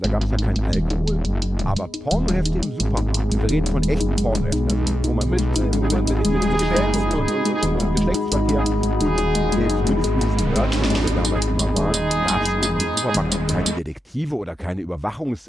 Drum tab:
HH |x--x--x--x--x--x--x--x--|x--x--x--x--x--x--x--x--|x--x--x--x--x--x--x--x--|x--x--x--x--x--x--x--x--|
TB |------------------------|------------------------|------------------------|------------------------|
SD |------------------------|------------------------|------------------------|------------------------|

HH |x--x--x--x--x--x--x--x--|x--x--x--x--x--x--x--x--|x--x--x--x--x--x--x--x--|x--x--x--x--x--x--x--x--|
TB |------------------------|------------------------|------------------------|------------------------|
SD |------------------------|------------------------|------------------------|------------------o-o-o-|

HH |x--x--x--x--x--x--x--x--|x--x--x--x--x--x--x--x--|
TB |---x-----x-----x-----x--|---x-----x-----x-----x--|
SD |------------------------|------------------------|